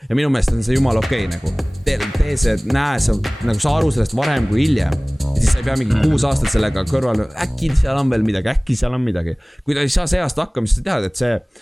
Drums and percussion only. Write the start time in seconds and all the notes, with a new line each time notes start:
0.48 kick, shaker
0.63 shaker
0.76 shaker
0.91 shaker
1.03 kick, clap, shaker
1.19 shaker
1.32 shaker
1.46 shaker
1.59 kick, shaker
1.74 shaker
1.87 shaker
2.01 clap, shaker
2.15 kick, shaker
2.30 shaker
2.43 shaker
2.58 shaker
2.70 kick, shaker
2.85 shaker
2.98 shaker
3.13 shaker
3.25 kick, clap, shaker
3.41 shaker
3.54 shaker
3.69 shaker
3.81 kick, shaker
3.96 shaker
4.09 shaker
4.24 clap, shaker
4.37 kick, shaker
4.52 shaker
4.65 shaker
4.80 shaker
4.92 kick, shaker
5.08 shaker
5.20 shaker
5.35 shaker
5.48 kick, clap, shaker
5.63 shaker
5.76 shaker
5.91 shaker
6.03 kick, shaker
6.18 shaker
6.31 shaker
6.46 clap, shaker
6.59 kick, shaker
6.74 shaker
6.87 shaker
7.02 shaker
7.14 kick, shaker
7.30 shaker
7.43 shaker
7.58 shaker
7.70 kick, clap, shaker
7.85 shaker
7.98 shaker
8.13 shaker
8.25 kick, shaker
8.41 shaker
8.54 shaker
8.68 clap, shaker
8.81 kick, shaker
8.96 shaker
9.09 shaker
9.24 shaker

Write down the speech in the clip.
ja minu meelest on see jumala okei okay, nagu. tee, tee see, näe sa, nagu saa aru sellest varem kui hiljem. Ja siis sa ei pea mingi mm -hmm. kuus aastat sellega kõrval, äkki seal on veel midagi, äkki seal on midagi. kui ta ei saa see aasta hakkama, siis sa tead, et see,